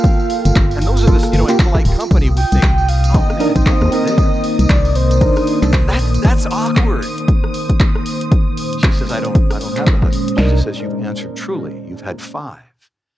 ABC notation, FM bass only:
X:1
M:4/4
L:1/16
Q:"Swing 16ths" 1/4=116
K:Cm
V:1 name="FM bass" clef=bass
z3 G,,, G,,,4- G,,, z G,,, z3 D,,, z | C,,3 C,, C,,4- C,, z2 B,,, z E,, z2 | z3 C,, C,,4- C,, z2 C,,3 B,,, z | z16 |
z16 | C,,2 z12 z2 |]